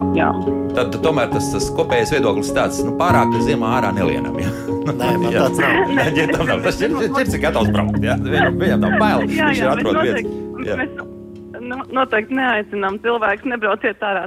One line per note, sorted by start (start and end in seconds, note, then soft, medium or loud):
0.00 1.28 F#2 medium
0.00 0.36 C#4 soft
0.00 0.36 G#4 soft
0.00 0.19 G#5 medium
0.19 0.64 G#5 soft
0.46 0.92 C#4 soft
0.46 0.92 G#4 soft
0.74 1.20 C#5 soft
1.02 1.48 C#4 soft
1.02 1.49 G#4 soft
1.32 1.78 C#3 soft
1.32 1.78 G#5 soft
1.61 2.07 C#4 soft
1.61 2.07 G#4 soft
1.90 2.37 G#5 soft
2.19 2.66 C#4 soft
2.19 2.66 G#4 soft
2.49 2.97 C#5 soft
2.78 3.09 C#4 soft
2.78 3.09 G#4 soft
3.09 4.97 A#2 soft
3.09 3.58 A#5 medium
3.39 3.90 C#4 soft
3.39 3.90 A#4 soft
3.71 4.22 A#5 soft
4.02 4.54 C#4 soft
4.02 4.54 A#4 soft
4.34 4.87 C#5 soft
4.68 5.23 C#4 soft
4.68 5.23 A#4 soft
5.02 5.58 F3 soft
5.02 5.58 A#5 soft
5.38 5.95 C#4 soft
5.38 5.95 A#4 soft
5.74 6.33 A#5 soft
6.11 6.72 C#4 soft
6.11 6.72 A#4 soft
6.49 7.12 C#5 soft
6.89 7.28 C#4 soft
6.89 7.28 A#4 soft
7.27 10.29 C#2 soft
7.60 10.62 G#2 soft
7.95 10.96 C#3 soft
8.29 11.30 F3 soft
8.66 11.67 G#3 soft
9.03 12.05 C#4 soft
9.43 12.44 D#4 soft
9.84 12.85 F4 soft
10.24 13.25 G#4 soft
10.67 13.31 C#5 soft